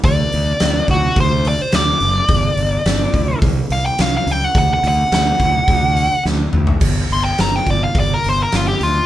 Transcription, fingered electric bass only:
\new Staff \with { instrumentName = "Fingered electric bass" } { \clef bass \time 4/4 \key d \phrygian \tempo 4 = 106 d,8 d,8 d,8 d,8 d,4 d,8 fis,,8 | g,,8 g,,8 g,,8 d,8 bis,,8 bis,,8 bis,,8 cis,8 | d,8 d,8 d,8 d,8 d,4 d,8 d,8 | g,,8 g,,8 g,,8 g,,8 g,,8 g,,8 g,,8 d,8 | }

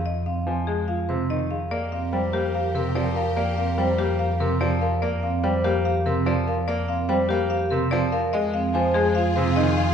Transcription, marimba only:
\new Staff \with { instrumentName = "Marimba" } { \time 4/4 \key g \phrygian \tempo 4 = 145 ees''8 f''8 aes''8 aes'8 f''8 c''8 ees''8 f''8 | d''8 f''8 g''8 g'8 f''8 bes'8 d''8 f''8 | d''8 f''8 g''8 g'8 f''8 bes'8 d''8 f''8 | d''8 f''8 g''8 g'8 f''8 bes'8 d''8 f''8 |
d''8 f''8 g''8 g'8 f''8 bes'8 d''8 f''8 | ees''8 f''8 aes''8 aes'8 f''8 c''8 ees''8 f''8 | }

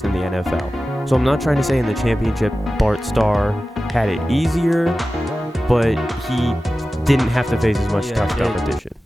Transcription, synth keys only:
\new Staff \with { instrumentName = "Synth keys" } { \time 4/4 \key ees \minor \tempo 4 = 109 <ces' des' f'>8 r16 <ces' des' f'>16 r16 <ces' des' f'>8 r16 <ces' des' f'>8 r16 <ces' des' f'>16 r16 <ces' des' ees'>8 r16 | <bes ces' aes'>8 r16 <bes ces' aes'>16 r16 <bes ces' aes'>8 r16 <bes ces' aes'>8 r16 <bes ces' aes'>16 r16 <bes ces' aes'>8 r16 | <ees' f' ges'>8 r16 <ees' f' ges'>16 r16 <ees' f' aes'>8 r16 <ees' f' ges'>8 r16 <ees' f' ges'>16 r16 <ees' f' ges'>8 r16 | <dis' fis' b'>8 r16 <dis' fis' b'>16 r16 <dis' fis' b'>8 r16 <dis' fis' b'>8 r16 <dis' fis' b'>16 r16 <dis' fis' aes'>8 r16 | }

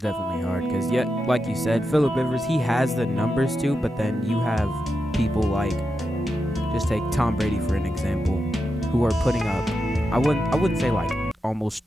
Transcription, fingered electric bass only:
\new Staff \with { instrumentName = "Fingered electric bass" } { \clef bass \time 4/4 \key a \major \tempo 4 = 106 r1 | r1 | d,8 d,8 d,8 d,8 d,8 e,8 d,8 d,8 | d,8 d,8 d,8 d,8 d,8 e,8 d,8 d,8 |
a,,8 a,,8 a,,8 a,,8 a,,8 a,,8 a,,8 gis,,8 | }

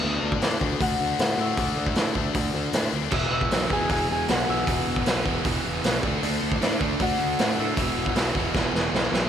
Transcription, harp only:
\new Staff \with { instrumentName = "Harp" } { \time 4/4 \key e \mixolydian \tempo 4 = 155 r4 <d' d''>4 <fis' fis''>4. <e' e''>8 | <d' d''>4 r2. | <e' e''>8 <e' e''>4 <gis' gis''>8 <gis' gis''>8 <gis' gis''>8 <fis' fis''>8 <e' e''>8~ | <e' e''>2~ <e' e''>8 r4. |
r4 <d' d''>4 <fis' fis''>4. <e' e''>8 | <e' e''>4 r2. | }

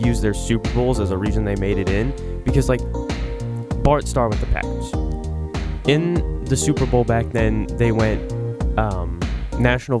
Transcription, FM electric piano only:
\new Staff \with { instrumentName = "FM electric piano" } { \time 4/4 \key bes \major \tempo 4 = 98 <c' f' a'>4~ <c' f' a'>16 r16 <c' f' a'>4 r16 <c' f' a'>4 r16 | <c' d' bes'>8 r16 <c' d' bes'>4. r4 r16 <c' d' bes'>8 | <bes ees' g'>4~ <bes ees' g'>16 r16 <bes ees' g'>4 r16 <bes ees' g'>4 r16 | <c' d' bes'>8 r16 <c' d' bes'>4. r4 r16 <c' d' bes'>8 | }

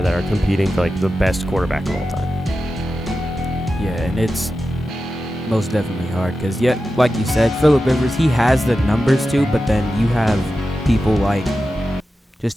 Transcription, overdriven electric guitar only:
\new Staff \with { instrumentName = "Overdriven electric guitar" } { \clef bass \time 4/4 \key fis \mixolydian \tempo 4 = 100 <fis, cis fis ais cis' fis'>1 | <e, b, e gis b gis'>1 | <e, b, e gis b gis'>1 | r1 |
r1 | }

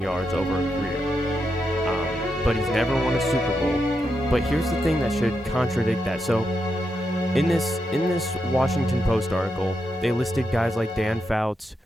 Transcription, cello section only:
\new Staff \with { instrumentName = "Cello section" } { \time 12/8 \key fis \minor \tempo 4. = 41 cis'4 d'8 e'4 fis'8 e'4 d'8 b4 gis8 | fis1~ fis8 r4. | }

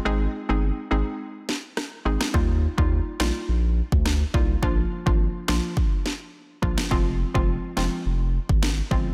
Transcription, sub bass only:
\new Staff \with { instrumentName = "Sub bass" } { \clef bass \time 4/4 \key ees \major \tempo 4 = 105 aes,,8 r16 g,,8 r16 aes,,16 r4. r16 aes,,16 r16 | ees,8. ees,8 r16 bes,,16 r16 bes,,8. d,8. c,8 | bes,,8 r16 aes,,8 r16 bes,,16 r4. r16 bes,,16 r16 | f,,8. f,,8 r16 f,,16 r16 f,,8. aes,,8. g,,8 | }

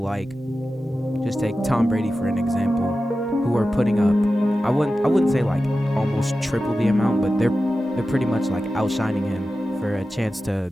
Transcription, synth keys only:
\new Staff \with { instrumentName = "Synth keys" } { \clef bass \time 4/4 \key c \phrygian \tempo 4 = 137 c8 c8 c4 c8 c8 ees'8 g8 | bes8 bes8 bes4 bes8 bes8 bes'8 des'8 | aes8 aes8 aes4 aes8 aes8 aes'8 c'8 | des8 des8 des4 des8 des8 ees'8 aes8 |
<g c' ees'>1~ | <g c' ees'>1 | }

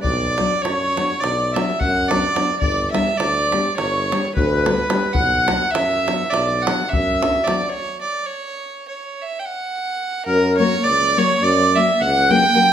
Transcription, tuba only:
\new Staff \with { instrumentName = "Tuba" } { \clef bass \time 9/8 \tempo 4. = 70 b,,4 fis,4 b,,4 fis,4. | g,,4 d,4 g,,4 d,4. | b,,4 fis,4 b,,4 fis,4. | r1 r8 |
fis,4 cis,4 fis,4 cis,4. | }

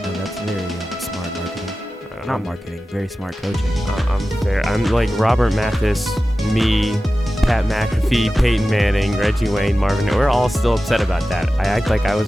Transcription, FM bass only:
\new Staff \with { instrumentName = "FM bass" } { \clef bass \time 4/4 \key gis \minor \tempo 4 = 137 r8 gis,,16 gis,,16 r8 gis,,16 gis,,16 r8 gis,,16 gis,,16 r8 gis,,16 gis,,16 | r1 | r8 gis,,16 gis,,16 r8 gis,,16 gis,,16 r8 gis,,16 gis,,16 r8 gis,16 gis,16 | r8 gis,,16 gis,,16 r8 gis,,16 gis,,16 r8 gis,,16 gis,,16 r8 gis,16 gis,16 |
r8 gis,,16 gis,,16 r8 gis,,16 gis,,16 r8 gis,,16 gis,,16 r8 gis,16 gis,16 | r8 gis,,16 gis,,16 r8 gis,,16 gis,,16 r8 gis,,16 gis,,16 r8 gis,16 gis,,16 | r8 gis,,16 gis,,16 r8 gis,,16 gis,,16 r8 gis,,16 gis,,16 r8 gis,16 gis,16 | }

